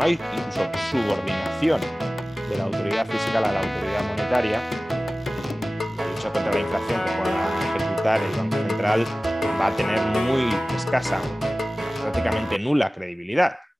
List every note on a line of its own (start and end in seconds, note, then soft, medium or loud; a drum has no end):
0.00 0.49 A1 medium
0.00 0.13 E3 medium
0.00 0.10 C#4 medium
0.00 0.13 E4 medium
0.00 0.13 E5 medium
0.00 high bongo medium
0.00 high conga soft
0.00 high timbale medium
0.00 long guiro medium
0.00 claves medium
0.19 0.49 A3 medium
0.19 0.54 B3 loud
0.19 0.49 A4 medium
0.19 0.49 C#5 medium
0.19 high bongo soft
0.19 high conga soft
0.37 high bongo medium
0.37 high conga medium
0.37 high timbale medium
0.37 low timbale medium
0.37 short guiro medium
0.55 1.06 E2 medium
0.55 0.85 E3 medium
0.55 0.65 C#4 medium
0.55 0.85 E4 medium
0.55 0.86 E5 medium
0.55 high bongo soft
0.55 high conga medium
0.55 high timbale medium
0.55 short guiro medium
0.73 0.91 E4 loud
0.73 high bongo medium
0.73 high conga soft
0.73 low conga medium
0.73 high timbale medium
0.73 long guiro medium
0.73 claves medium
0.92 1.21 A3 medium
0.92 1.27 C#4 loud
0.92 1.22 A4 medium
0.92 1.22 C#5 medium
0.92 high bongo soft
0.92 high conga soft
0.92 low conga medium
1.10 1.94 E2 loud
1.10 high bongo soft
1.10 low bongo medium
1.10 high conga soft
1.10 high timbale medium
1.10 low timbale medium
1.10 short guiro medium
1.27 1.43 E3 medium
1.27 1.68 C#4 medium
1.27 1.43 E4 medium
1.27 1.43 E5 medium
1.27 high conga medium
1.27 high timbale medium
1.27 short guiro medium
1.27 claves medium
1.46 1.75 E3 medium
1.46 1.76 E4 medium
1.46 1.76 E5 medium
1.46 high bongo medium
1.46 high conga soft
1.46 long guiro medium
1.64 2.20 B3 medium
1.64 high bongo soft
1.64 high conga soft
1.64 high timbale medium
1.82 1.97 G#3 medium
1.82 1.97 G#4 medium
1.82 1.97 B4 medium
1.82 high bongo medium
1.82 high conga medium
1.82 high timbale loud
1.82 low timbale medium
1.82 short guiro medium
1.82 claves medium
2.00 2.51 B1 medium
2.00 2.30 E3 medium
2.00 2.30 E4 medium
2.00 2.30 E5 medium
2.00 high bongo soft
2.00 high conga medium
2.00 short guiro medium
2.18 high bongo medium
2.18 high conga soft
2.18 high timbale medium
2.18 long guiro medium
2.36 2.66 G#3 medium
2.36 2.66 G#4 medium
2.36 2.66 B4 medium
2.36 high bongo soft
2.36 high conga soft
2.36 high timbale medium
2.36 claves medium
2.54 3.39 A1 medium
2.54 high bongo soft
2.54 low bongo medium
2.54 high conga medium
2.54 low timbale medium
2.54 short guiro medium
2.72 3.02 E3 medium
2.72 3.02 E4 medium
2.72 3.03 E5 medium
2.72 high conga medium
2.72 high timbale medium
2.72 short guiro medium
2.90 3.00 A3 loud
2.90 high bongo medium
2.90 high conga soft
2.90 high timbale medium
2.90 long guiro medium
2.90 claves medium
3.09 3.38 A3 medium
3.09 3.48 C#4 loud
3.09 3.39 A4 medium
3.09 3.39 C#5 medium
3.09 high bongo soft
3.09 high conga soft
3.27 high bongo medium
3.27 high conga medium
3.27 high timbale medium
3.27 low timbale medium
3.27 short guiro medium
3.45 3.95 C#2 loud
3.45 3.75 E3 medium
3.45 3.85 B3 medium
3.45 3.75 E4 medium
3.45 3.75 E5 medium
3.45 high bongo soft
3.45 high conga loud
3.45 high timbale medium
3.45 short guiro medium
3.63 high bongo medium
3.63 high conga soft
3.63 low conga medium
3.63 high timbale loud
3.63 long guiro medium
3.63 claves medium
3.81 4.11 A3 medium
3.81 4.18 A3 loud
3.81 4.11 A4 medium
3.81 4.12 C#5 medium
3.81 high bongo soft
3.81 high conga soft
3.99 4.84 E2 medium
3.99 high bongo soft
3.99 low bongo medium
3.99 high conga soft
3.99 high timbale medium
3.99 low timbale medium
3.99 short guiro medium
4.17 4.33 E3 medium
4.17 5.23 B3 loud
4.17 4.33 E4 medium
4.17 4.33 E5 medium
4.17 high conga medium
4.17 high timbale medium
4.17 short guiro medium
4.17 claves medium
4.35 4.65 E3 medium
4.35 4.66 E4 medium
4.35 4.66 E5 medium
4.35 high bongo medium
4.35 high conga soft
4.35 long guiro medium
4.54 high bongo soft
4.54 high conga soft
4.54 high timbale medium
4.72 4.87 G#3 medium
4.72 4.87 G#4 medium
4.72 4.87 B4 medium
4.72 high bongo medium
4.72 high conga medium
4.72 high timbale loud
4.72 low timbale medium
4.72 short guiro medium
4.72 claves medium
4.89 5.40 B1 medium
4.89 5.20 E3 medium
4.89 5.20 E4 medium
4.89 5.20 E5 medium
4.89 high bongo soft
4.89 high conga medium
4.89 short guiro medium
5.08 high bongo medium
5.08 high conga soft
5.08 high timbale medium
5.08 long guiro medium
5.26 5.56 G#3 medium
5.26 5.56 G#4 medium
5.26 5.56 B4 medium
5.26 high bongo loud
5.26 high conga medium
5.26 high timbale medium
5.26 claves medium
5.38 low bongo medium
5.44 6.28 A1 medium
5.44 high conga medium
5.44 low timbale medium
5.44 short guiro medium
5.50 low bongo medium
5.62 5.77 E3 medium
5.62 5.77 E4 medium
5.62 5.78 E5 medium
5.62 low bongo medium
5.62 low conga medium
5.62 high timbale medium
5.62 short guiro medium
5.80 cowbell loud
5.80 high conga soft
5.80 low agogo loud
5.80 long guiro medium
5.80 claves medium
5.98 6.29 C#3 medium
5.98 6.28 A3 medium
5.98 6.28 A4 medium
5.98 6.28 C#5 medium
5.98 high conga soft
5.98 low agogo medium
6.16 6.51 C#3 medium
6.16 6.51 C#4 medium
6.16 cowbell medium
6.16 high conga medium
6.16 low timbale medium
6.16 short guiro medium
6.34 6.85 E2 loud
6.34 6.65 E3 loud
6.34 6.65 E4 medium
6.34 6.65 E5 loud
6.34 cowbell medium
6.34 high conga soft
6.34 short guiro medium
6.52 6.72 C#3 medium
6.52 6.90 E3 loud
6.52 6.90 E4 medium
6.52 cowbell loud
6.52 high conga soft
6.52 low conga loud
6.52 low agogo loud
6.52 long guiro medium
6.52 claves medium
6.71 7.01 A3 medium
6.71 7.01 A4 medium
6.71 7.01 C#5 medium
6.71 high conga soft
6.71 low conga medium
6.88 7.73 E2 loud
6.88 7.23 F#2 medium
6.88 7.08 E3 medium
6.88 7.23 F#3 loud
6.88 cowbell medium
6.88 high conga medium
6.88 low timbale loud
6.88 low agogo medium
6.88 short guiro medium
7.07 7.22 E3 medium
7.07 7.22 E4 medium
7.07 7.22 E5 loud
7.07 high conga soft
7.07 low agogo loud
7.07 short guiro medium
7.07 claves medium
7.25 7.40 E3 medium
7.25 8.34 E3 loud
7.25 7.44 F#3 medium
7.25 7.40 E4 medium
7.25 8.34 E4 medium
7.25 7.40 E5 medium
7.25 cowbell loud
7.25 high conga soft
7.25 long guiro medium
7.43 7.73 G#3 medium
7.43 7.73 G#4 medium
7.43 7.73 B4 medium
7.43 high conga soft
7.61 7.91 E3 medium
7.61 cowbell medium
7.61 high conga loud
7.61 low timbale medium
7.61 low agogo loud
7.61 short guiro medium
7.61 claves medium
7.79 8.29 G#2 medium
7.79 8.09 E3 loud
7.79 8.09 E4 loud
7.79 8.09 E5 loud
7.79 cowbell medium
7.79 high conga medium
7.79 low agogo medium
7.79 short guiro medium
7.97 cowbell loud
7.97 high conga soft
7.97 long guiro medium
8.15 8.35 D3 medium
8.15 8.45 G#3 medium
8.15 8.45 G#4 medium
8.15 8.45 B4 medium
8.15 high conga soft
8.15 low agogo loud
8.15 claves medium
8.33 9.18 A2 loud
8.33 cowbell medium
8.33 high conga medium
8.33 low timbale medium
8.33 short guiro medium
8.51 8.61 C#3 medium
8.51 8.81 E3 medium
8.51 8.82 E4 medium
8.51 8.82 E5 medium
8.51 cowbell medium
8.51 high conga medium
8.51 low agogo medium
8.51 short guiro medium
8.69 cowbell loud
8.69 low agogo loud
8.69 long guiro medium
8.69 claves medium
8.88 9.18 C#3 medium
8.88 9.18 A3 medium
8.88 9.18 A4 medium
8.88 9.18 C#5 medium
8.88 high conga soft
8.88 low agogo medium
9.06 9.41 C#3 medium
9.06 9.41 C#4 medium
9.06 cowbell medium
9.06 high conga medium
9.06 low timbale medium
9.06 short guiro medium
9.23 9.74 E2 loud
9.23 9.54 E3 medium
9.23 9.54 E4 loud
9.23 9.54 E5 medium
9.23 cowbell medium
9.23 high conga soft
9.23 short guiro medium
9.42 9.61 C#3 medium
9.42 9.77 E3 loud
9.42 9.77 E4 medium
9.42 cowbell loud
9.42 high conga soft
9.42 low conga loud
9.42 low agogo loud
9.42 long guiro medium
9.42 claves medium
9.60 9.90 A3 medium
9.60 9.90 A4 medium
9.60 9.90 C#5 medium
9.60 high conga soft
9.78 10.63 E2 loud
9.78 10.13 F#2 medium
9.78 9.98 E3 medium
9.78 10.13 F#3 loud
9.78 cowbell medium
9.78 high conga medium
9.78 low timbale loud
9.78 low agogo medium
9.78 short guiro medium
9.96 10.11 E3 loud
9.96 10.12 E4 medium
9.96 10.12 E5 loud
9.96 high conga soft
9.96 low agogo loud
9.96 short guiro medium
9.96 claves medium
10.14 10.29 E3 medium
10.14 11.24 E3 loud
10.14 10.34 F#3 loud
10.14 10.30 E4 medium
10.14 11.25 E4 medium
10.14 10.30 E5 medium
10.14 cowbell loud
10.14 high conga soft
10.14 long guiro medium
10.33 10.62 G#3 medium
10.33 10.63 G#4 medium
10.33 10.63 B4 medium
10.33 high conga soft
10.51 10.81 E3 medium
10.51 cowbell medium
10.51 high conga medium
10.51 low timbale medium
10.51 low agogo loud
10.51 short guiro medium
10.51 claves medium
10.68 11.19 B1 loud
10.68 10.99 E3 medium
10.68 10.99 E4 medium
10.68 10.99 E5 loud
10.68 cowbell medium
10.68 high conga medium
10.68 low agogo medium
10.68 short guiro medium
10.87 cowbell loud
10.87 high conga soft
10.87 long guiro medium
11.05 11.24 D3 medium
11.05 11.35 G#3 medium
11.05 11.35 G#4 medium
11.05 11.35 B4 medium
11.05 high conga soft
11.05 low agogo loud
11.05 claves medium
11.23 12.08 A1 loud
11.23 cowbell medium
11.23 high conga medium
11.23 low timbale medium
11.23 short guiro medium
11.41 11.51 C#3 medium
11.41 11.71 E3 medium
11.41 11.71 E4 medium
11.41 11.72 E5 medium
11.41 cowbell medium
11.41 high conga medium
11.41 low agogo medium
11.41 short guiro medium
11.59 cowbell loud
11.59 high conga soft
11.59 low agogo loud
11.59 long guiro medium
11.59 claves medium
11.77 12.08 C#3 medium
11.77 12.07 A3 medium
11.77 12.08 A4 medium
11.77 12.08 C#5 medium
11.77 high conga soft
11.77 low agogo medium
11.96 12.30 C#3 medium
11.96 12.31 C#4 medium
11.96 cowbell medium
11.96 high conga medium
11.96 low timbale medium
11.96 short guiro medium
12.13 12.56 E2 loud
12.13 12.44 E3 medium
12.13 12.44 E4 medium
12.13 12.44 E5 medium
12.13 cowbell medium
12.13 high conga soft
12.13 short guiro medium
12.32 12.51 C#3 medium
12.32 12.56 E3 loud
12.32 12.56 E4 medium
12.32 cowbell loud
12.32 high conga soft
12.32 low conga medium
12.32 low agogo loud
12.32 long guiro medium
12.32 claves medium
12.50 12.56 A3 medium
12.50 12.56 A4 medium
12.50 12.56 C#5 medium
12.50 high conga soft
12.50 low conga medium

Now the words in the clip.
hay incluso subordinación de la autoridad fiscal a la autoridad monetaria, eh, la lucha contra la inflación que pueda ejecutar el Banco Central va a tener muy escasa, una prácticamente nula credibilidad.